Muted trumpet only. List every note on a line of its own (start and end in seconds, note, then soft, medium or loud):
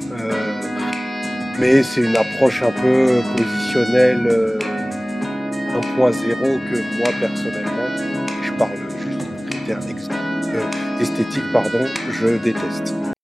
0.33 0.61 B4 loud
0.64 1.56 G#4 loud
1.55 2.02 B4 loud
2.02 2.48 C#5 loud
2.46 3.08 D#5 loud
3.08 3.37 E5 loud
3.39 4.31 F#5 loud
4.61 4.92 F#4 medium
4.91 5.51 G#4 medium
5.52 6.09 D#5 loud
6.14 6.42 D#5 loud
6.44 7.63 C#5 loud
7.63 7.70 C#5 medium
7.69 7.99 B4 loud
7.99 8.31 C#5 medium
8.29 8.90 G#4 medium
10.12 10.40 B4 loud
10.44 11.37 G#4 loud
11.35 11.82 B4 loud
11.84 12.00 C#5 loud
11.98 12.16 A4 loud
12.15 12.30 B4 loud
12.28 12.88 C#5 loud